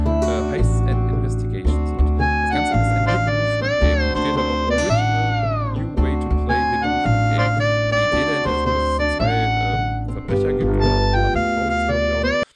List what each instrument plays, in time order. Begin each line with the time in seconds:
Already playing: upright bass D2, steel-string acoustic guitar C4 D4
0.05 steel-string acoustic guitar D3 E4
0.22 steel-string acoustic guitar F#4
0.39 steel-string acoustic guitar D4
0.57 upright bass A1, steel-string acoustic guitar A2 F#4
0.92 steel-string acoustic guitar C4
1.13 steel-string acoustic guitar D3
1.65 upright bass D2, steel-string acoustic guitar D2 C4 D4 F#4
1.99 upright bass D2, steel-string acoustic guitar D4
2.19 steel-string acoustic guitar D3 C4, harmonica G#5
2.53 steel-string acoustic guitar D4, harmonica F#5
2.72 upright bass A1, steel-string acoustic guitar A2, harmonica F5
3.07 harmonica C5 D5 F5
3.27 steel-string acoustic guitar D3, harmonica D5
3.61 steel-string acoustic guitar C4, harmonica D5
3.80 steel-string acoustic guitar D2 C4 D4 F#4, upright bass D2
4.15 upright bass D2, steel-string acoustic guitar D4, harmonica C5
4.35 steel-string acoustic guitar D3 C4, harmonica C5
4.67 steel-string acoustic guitar B3, harmonica D5
4.78 steel-string acoustic guitar D4
4.89 upright bass A1, steel-string acoustic guitar A2, harmonica F#5
5.43 steel-string acoustic guitar D3
5.76 steel-string acoustic guitar C4
5.96 steel-string acoustic guitar D2 C4 D4 F#4, upright bass D2
6.30 upright bass D2, steel-string acoustic guitar D4
6.49 steel-string acoustic guitar D3 C4, harmonica G#5
6.84 steel-string acoustic guitar D4, harmonica F#5
7.04 upright bass A1, steel-string acoustic guitar A2, harmonica F5
7.39 harmonica C5 D5 F5
7.57 steel-string acoustic guitar D3, harmonica D5
7.91 steel-string acoustic guitar C4, harmonica D5
8.11 steel-string acoustic guitar D2 C4 D4 F#4, upright bass D2
8.45 upright bass D2, steel-string acoustic guitar D4, harmonica C5
8.65 steel-string acoustic guitar D3 C4, harmonica C5
8.99 steel-string acoustic guitar D4, harmonica D5
9.20 upright bass A1, steel-string acoustic guitar A2, harmonica F#5
9.73 steel-string acoustic guitar D3
10.08 steel-string acoustic guitar C4
10.28 upright bass G1, steel-string acoustic guitar G2 B3 F4 G4
10.61 upright bass G1, steel-string acoustic guitar F4
10.82 steel-string acoustic guitar D3 B3, harmonica A5
11.15 steel-string acoustic guitar F4, harmonica G5
11.34 upright bass D2, steel-string acoustic guitar D3, harmonica F5
11.70 harmonica F5
11.88 steel-string acoustic guitar D3, harmonica D5
12.22 steel-string acoustic guitar B3, harmonica D5